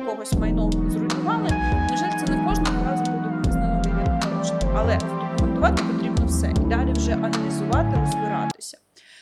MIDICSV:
0, 0, Header, 1, 7, 480
1, 0, Start_track
1, 0, Tempo, 779221
1, 201, Time_signature, 4, 2, 24, 8
1, 5245, End_track
2, 0, Start_track
2, 0, Title_t, "Soft synth lead"
2, 0, Program_c, 0, 80
2, 926, Note_on_c, 0, 80, 127
2, 1648, Note_on_c, 0, 78, 115
2, 1657, Note_off_c, 0, 80, 0
2, 2029, Note_on_c, 0, 77, 110
2, 2038, Note_off_c, 0, 78, 0
2, 2611, Note_on_c, 0, 74, 99
2, 2620, Note_off_c, 0, 77, 0
2, 2849, Note_on_c, 0, 72, 88
2, 2858, Note_off_c, 0, 74, 0
2, 3565, Note_off_c, 0, 72, 0
2, 4773, Note_on_c, 0, 80, 123
2, 5245, Note_off_c, 0, 80, 0
2, 5245, End_track
3, 0, Start_track
3, 0, Title_t, "Analog synth pad"
3, 0, Program_c, 1, 89
3, 198, Note_on_c, 1, 63, 71
3, 199, Note_on_c, 1, 52, 77
3, 199, Note_on_c, 1, 59, 76
3, 199, Note_on_c, 1, 66, 91
3, 200, Note_on_c, 1, 56, 76
3, 2100, Note_off_c, 1, 52, 0
3, 2100, Note_off_c, 1, 63, 0
3, 2101, Note_off_c, 1, 56, 0
3, 2101, Note_off_c, 1, 59, 0
3, 2101, Note_off_c, 1, 66, 0
3, 2120, Note_on_c, 1, 57, 72
3, 2121, Note_on_c, 1, 55, 84
3, 2121, Note_on_c, 1, 60, 76
3, 2121, Note_on_c, 1, 67, 90
3, 4021, Note_off_c, 1, 57, 0
3, 4021, Note_off_c, 1, 60, 0
3, 4021, Note_off_c, 1, 67, 0
3, 4022, Note_off_c, 1, 55, 0
3, 4041, Note_on_c, 1, 61, 72
3, 4042, Note_on_c, 1, 50, 88
3, 4042, Note_on_c, 1, 57, 74
3, 5245, Note_off_c, 1, 50, 0
3, 5245, Note_off_c, 1, 57, 0
3, 5245, Note_off_c, 1, 61, 0
3, 5245, End_track
4, 0, Start_track
4, 0, Title_t, "Tine electric piano"
4, 0, Program_c, 2, 4
4, 197, Note_on_c, 2, 52, 92
4, 202, Note_on_c, 2, 54, 84
4, 206, Note_on_c, 2, 56, 83
4, 211, Note_on_c, 2, 59, 84
4, 216, Note_on_c, 2, 62, 79
4, 255, Note_off_c, 2, 62, 0
4, 257, Note_on_c, 2, 63, 101
4, 297, Control_c, 2, 64, 127
4, 1012, Note_off_c, 2, 52, 0
4, 1014, Note_off_c, 2, 54, 0
4, 1016, Note_off_c, 2, 56, 0
4, 1019, Note_off_c, 2, 59, 0
4, 1042, Note_off_c, 2, 63, 0
4, 1394, Note_on_c, 2, 52, 81
4, 1399, Note_on_c, 2, 54, 71
4, 1404, Note_on_c, 2, 56, 74
4, 1408, Note_on_c, 2, 59, 77
4, 1413, Note_on_c, 2, 63, 85
4, 2017, Note_off_c, 2, 52, 0
4, 2019, Note_off_c, 2, 54, 0
4, 2022, Note_off_c, 2, 56, 0
4, 2024, Note_off_c, 2, 59, 0
4, 2026, Note_off_c, 2, 63, 0
4, 2114, Note_on_c, 2, 53, 80
4, 2119, Note_on_c, 2, 55, 73
4, 2124, Note_on_c, 2, 57, 71
4, 2128, Note_on_c, 2, 60, 69
4, 2129, Control_c, 2, 64, 0
4, 2134, Note_on_c, 2, 52, 88
4, 2236, Control_c, 2, 64, 127
4, 2931, Note_off_c, 2, 53, 0
4, 2933, Note_off_c, 2, 55, 0
4, 2935, Note_off_c, 2, 57, 0
4, 2938, Note_off_c, 2, 60, 0
4, 2941, Note_off_c, 2, 52, 0
4, 3317, Note_on_c, 2, 53, 81
4, 3323, Note_on_c, 2, 55, 76
4, 3327, Note_on_c, 2, 57, 75
4, 3332, Note_on_c, 2, 60, 75
4, 3337, Note_on_c, 2, 64, 88
4, 3938, Note_off_c, 2, 53, 0
4, 3941, Note_off_c, 2, 55, 0
4, 3943, Note_off_c, 2, 57, 0
4, 3946, Note_off_c, 2, 60, 0
4, 3948, Note_off_c, 2, 64, 0
4, 4036, Note_on_c, 2, 50, 92
4, 4042, Note_on_c, 2, 54, 90
4, 4047, Note_on_c, 2, 57, 84
4, 4049, Control_c, 2, 64, 0
4, 4052, Note_on_c, 2, 61, 90
4, 4055, Note_on_c, 2, 63, 81
4, 4094, Note_off_c, 2, 63, 0
4, 4096, Note_on_c, 2, 64, 108
4, 4143, Control_c, 2, 64, 127
4, 4852, Note_off_c, 2, 50, 0
4, 4854, Note_off_c, 2, 54, 0
4, 4857, Note_off_c, 2, 57, 0
4, 4859, Note_off_c, 2, 61, 0
4, 4882, Note_off_c, 2, 64, 0
4, 5245, End_track
5, 0, Start_track
5, 0, Title_t, "Analog synth bass"
5, 0, Program_c, 3, 38
5, 200, Note_on_c, 3, 28, 121
5, 555, Note_off_c, 3, 28, 0
5, 921, Note_on_c, 3, 35, 92
5, 1047, Note_off_c, 3, 35, 0
5, 1060, Note_on_c, 3, 40, 99
5, 1152, Note_off_c, 3, 40, 0
5, 1401, Note_on_c, 3, 28, 47
5, 1456, Note_off_c, 3, 28, 0
5, 1541, Note_on_c, 3, 28, 89
5, 1758, Note_off_c, 3, 28, 0
5, 2120, Note_on_c, 3, 29, 115
5, 2475, Note_off_c, 3, 29, 0
5, 2841, Note_on_c, 3, 31, 103
5, 2967, Note_off_c, 3, 31, 0
5, 2981, Note_on_c, 3, 41, 103
5, 3072, Note_off_c, 3, 41, 0
5, 3320, Note_on_c, 3, 38, 45
5, 3375, Note_off_c, 3, 38, 0
5, 3462, Note_on_c, 3, 38, 106
5, 3552, Note_off_c, 3, 38, 0
5, 3801, Note_on_c, 3, 39, 96
5, 4019, Note_off_c, 3, 39, 0
5, 4040, Note_on_c, 3, 38, 115
5, 4395, Note_off_c, 3, 38, 0
5, 4761, Note_on_c, 3, 45, 93
5, 4887, Note_off_c, 3, 45, 0
5, 4901, Note_on_c, 3, 50, 94
5, 4992, Note_off_c, 3, 50, 0
5, 5245, End_track
6, 0, Start_track
6, 0, Title_t, "Swell"
6, 0, Program_c, 4, 103
6, 0, Note_on_c, 4, 60, 84
6, 200, Note_off_c, 4, 60, 0
6, 5245, End_track
7, 0, Start_track
7, 0, Title_t, "Drums"
7, 200, Note_on_c, 9, 36, 118
7, 201, Note_on_c, 9, 42, 75
7, 261, Note_off_c, 9, 36, 0
7, 262, Note_off_c, 9, 42, 0
7, 444, Note_on_c, 9, 42, 74
7, 505, Note_off_c, 9, 42, 0
7, 680, Note_on_c, 9, 42, 83
7, 681, Note_on_c, 9, 39, 111
7, 742, Note_off_c, 9, 42, 0
7, 743, Note_off_c, 9, 39, 0
7, 919, Note_on_c, 9, 42, 74
7, 920, Note_on_c, 9, 36, 102
7, 981, Note_off_c, 9, 36, 0
7, 981, Note_off_c, 9, 42, 0
7, 1059, Note_on_c, 9, 36, 87
7, 1121, Note_off_c, 9, 36, 0
7, 1162, Note_on_c, 9, 42, 79
7, 1223, Note_off_c, 9, 42, 0
7, 1397, Note_on_c, 9, 42, 72
7, 1459, Note_off_c, 9, 42, 0
7, 1635, Note_on_c, 9, 42, 77
7, 1641, Note_on_c, 9, 39, 107
7, 1697, Note_off_c, 9, 42, 0
7, 1702, Note_off_c, 9, 39, 0
7, 1881, Note_on_c, 9, 42, 75
7, 1943, Note_off_c, 9, 42, 0
7, 2120, Note_on_c, 9, 36, 125
7, 2120, Note_on_c, 9, 42, 75
7, 2181, Note_off_c, 9, 36, 0
7, 2181, Note_off_c, 9, 42, 0
7, 2364, Note_on_c, 9, 42, 76
7, 2425, Note_off_c, 9, 42, 0
7, 2500, Note_on_c, 9, 36, 107
7, 2562, Note_off_c, 9, 36, 0
7, 2600, Note_on_c, 9, 42, 81
7, 2601, Note_on_c, 9, 39, 109
7, 2662, Note_off_c, 9, 42, 0
7, 2663, Note_off_c, 9, 39, 0
7, 2840, Note_on_c, 9, 42, 78
7, 2901, Note_off_c, 9, 42, 0
7, 3081, Note_on_c, 9, 42, 80
7, 3143, Note_off_c, 9, 42, 0
7, 3316, Note_on_c, 9, 42, 76
7, 3319, Note_on_c, 9, 36, 95
7, 3378, Note_off_c, 9, 42, 0
7, 3381, Note_off_c, 9, 36, 0
7, 3555, Note_on_c, 9, 42, 77
7, 3560, Note_on_c, 9, 39, 108
7, 3617, Note_off_c, 9, 42, 0
7, 3622, Note_off_c, 9, 39, 0
7, 3800, Note_on_c, 9, 36, 100
7, 3800, Note_on_c, 9, 42, 74
7, 3861, Note_off_c, 9, 36, 0
7, 3862, Note_off_c, 9, 42, 0
7, 4040, Note_on_c, 9, 36, 125
7, 4040, Note_on_c, 9, 42, 80
7, 4101, Note_off_c, 9, 36, 0
7, 4101, Note_off_c, 9, 42, 0
7, 4284, Note_on_c, 9, 42, 74
7, 4345, Note_off_c, 9, 42, 0
7, 4519, Note_on_c, 9, 42, 84
7, 4520, Note_on_c, 9, 39, 106
7, 4581, Note_off_c, 9, 42, 0
7, 4582, Note_off_c, 9, 39, 0
7, 4760, Note_on_c, 9, 36, 100
7, 4760, Note_on_c, 9, 42, 73
7, 4821, Note_off_c, 9, 42, 0
7, 4822, Note_off_c, 9, 36, 0
7, 4900, Note_on_c, 9, 36, 84
7, 4961, Note_off_c, 9, 36, 0
7, 5000, Note_on_c, 9, 42, 79
7, 5062, Note_off_c, 9, 42, 0
7, 5245, End_track
0, 0, End_of_file